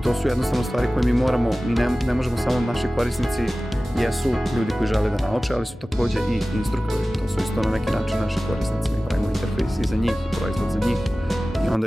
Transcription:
<<
  \new Staff \with { instrumentName = "Upright piano" } { \time 4/4 \key fis \minor \tempo 4 = 123 << { r2. e''4 | r1 | r2 <e'' gis''>8 <d'' fis''>4 r8 | r8 <b b'>4. <a a'>4 <a a'>8 <b b'>8 |
<cis' cis''>8 <e' e''>2. r8 | r8 <cis' cis''>4. <b b'>4 <b b'>8 e''8 | } \\ { <e' fis' b'>8 r16 <e' fis' a'>8 r16 <e' fis' gis' a'>8. r16 <e' fis' a'>4 <e' fis' gis'>8~ | <e' fis' gis'>8 r16 <e' fis' gis'>8 r16 <e' fis' gis'>8. r16 <e' fis' gis'>4 r8 | <e' fis' gis'>8 r16 <e' fis' gis'>8 r16 <e' fis' b'>8. r4. r16 | r1 |
r1 | r1 | } >> }
  \new Staff \with { instrumentName = "Upright piano" } { \clef bass \time 4/4 \key fis \minor cis4. r2 b,8~ | b,4 r2 r8 b,8~ | b,4 r2. | <gis a e'>8 r2. r8 |
<gis a e'>2~ <gis a e'>8 <gis a e'>8 r8 <fis gis e'>8~ | <fis gis e'>4 r8 <fis gis e'>8 r4. <fis gis e'>8 | }
  \new Staff \with { instrumentName = "Fretless electric bass" } { \clef bass \time 4/4 \key fis \minor fis,,8. fis,,8 r16 a,,2 e,,8~ | e,,8. e,,8 r16 e,,2 fis,,8 | e,,8. e,,8 r16 gis,,4. r4 | fis,,4. a,,4 fis,,4 e,,8 |
fis,,4. a,,4 fis,,4 e,,8~ | e,,4. fis,,4 e,,4 fis,,8 | }
  \new DrumStaff \with { instrumentName = "Drums" } \drummode { \time 4/4 hh8 hh8 <hc hh sn>8 hh8 <hh bd>16 sn16 <hh bd>8 <hc hh sn>8 <hh bd>16 hh16 | <hh bd>8 hh8 <hc hh sn>8 hh8 hh16 sn16 <hh bd>16 hh16 <hc hh sn>8 <hh bd>16 hh16 | hh8 hh8 <hc hh sn>8 <hh bd>8 <hh bd>8 <hh bd>8 <cymc bd>4 | <cymc bd>8 hh8 <hc hh sn>8 hh8 hh16 sn16 <hh bd>16 hh16 <hc hh sn>8 <hho bd>16 hh16 |
hh8 hh8 <hc hh sn>8 hh8 <hh bd>8 <hh bd>16 hh16 <hc hh sn>8 <hho bd>8 | <hh bd>8 hh8 <hc hh sn>8 hh8 hh16 sn16 <hh bd>8 <hc hh sn>8 <hho bd>8 | }
>>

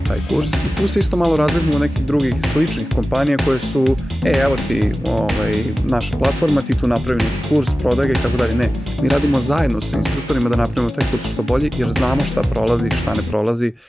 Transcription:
<<
  \new Staff \with { instrumentName = "Synth arpeggio sound" } { \clef bass \time 4/4 \key d \major \tempo 4 = 126 d16 fis16 fis16 d'16 d16 fis16 a16 d'16 d16 fis16 fis16 d'16 d16 fis16 a16 d'16 | cis16 e16 e16 cis'16 cis16 e16 a16 cis'16 cis16 e16 e16 cis'16 cis16 e16 a16 cis'16 | b,16 e16 e16 b16 b,16 e16 g16 b16 b,16 e16 e16 b16 b,16 e16 g16 b16 | b,16 d16 d16 b16 b,16 d16 g16 b16 b,16 d16 b16 d16 d16 g16 g16 b16 |
d16 fis16 fis16 d'16 d16 fis16 a16 d'16 d16 fis16 fis16 d'16 d16 fis16 a16 d'16 | cis16 e16 e16 cis'16 cis16 e16 a16 cis'16 cis16 e16 e16 cis'16 cis16 e16 a16 cis'16 | b,16 e16 e16 b16 b,16 e16 g16 b16 b,16 e16 e16 b16 b,16 e16 g16 b16 | }
  \new Staff \with { instrumentName = "Analog synth bass" } { \clef bass \time 4/4 \key d \major d,8 d,16 a,,16 d,8 d,8 a,,8 a,,16 r16 d,8 d,8 | a,,8 a,,16 e,16 a,,16 r16 a,,16 r16 a,,8 a,,16 r16 a,,16 r16 a,,16 r16 | e,,8 e,,16 b,,16 e,,8 e,,8 b,,8 b,,16 r16 e,,8 e,,8 | g,,8 g,,16 d,16 g,,16 r16 g,,16 r16 d,,8 d,,8 g,,8 g,,8 |
d,8 d,16 a,,16 d,8 d,8 a,,8 a,,16 r16 d,8 d,8 | a,,8 a,,16 e,16 a,,16 r16 a,,16 r16 a,,8 a,,16 r16 a,,16 r16 a,,16 r16 | e,,8 e,,16 b,,16 e,,8 e,,8 b,,8 b,,16 r16 e,,8 e,,8 | }
  \new DrumStaff \with { instrumentName = "Drums" } \drummode { \time 4/4 <cymc hh bd>16 hh16 hho16 <cgho hh>16 <hh bd sn>16 <hh bd>16 <hho sn>16 hh16 <hh bd>16 hh16 hho16 <cgho hh>16 <hh bd sn>16 hh16 hho8 | <hh bd>16 hh16 hho16 <cgho hh bd>16 <hh bd sn>16 hh16 hho16 hh16 <hh bd>16 hh16 hho16 hh16 <hh bd sn>16 hh16 hho8 | <hh bd>16 hh16 hho16 <cgho hh>16 <hh bd sn>16 <hh bd>16 <hho sn>16 hh16 <hh bd>16 hh16 hho16 <cgho hh>16 <hh bd sn>16 hh16 hho8 | <hh bd>16 hh16 hho16 <cgho hh bd>16 <hh bd sn>16 hh16 hho16 hh16 <hh bd>16 hh16 <cgho hho>16 hh16 <hh bd sn>16 hh16 hho16 hh16 |
<hh bd>16 hh16 hho16 <cgho hh>16 <hh bd sn>16 <hh bd>16 <hho sn>16 hh16 <hh bd>16 hh16 hho16 <cgho hh>16 <hh bd sn>16 hh16 hho8 | <hh bd>16 hh16 hho16 <cgho hh bd>16 <hh bd sn>16 hh16 hho16 hh16 <hh bd>16 hh16 hho16 hh16 <hh bd sn>16 hh16 hho8 | <hh bd>16 hh16 hho16 <cgho hh>16 <hh bd sn>16 <hh bd>16 <hho sn>16 hh16 <hh bd>16 hh16 hho16 <cgho hh>16 <hh bd sn>16 hh16 hho8 | }
>>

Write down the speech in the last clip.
taj kurs. I tu se isto malo razlikujemo od nekih drugih sličnih kompanija koje su, e, evo ti ovaj, naša platforma, ti tu napravi neki kurs, prodaj ga i tako dalje. Ne, mi radimo zajedno sa instruktorima da napravimo taj kurs što bolje jer znamo šta prolazi, šta ne prolazi,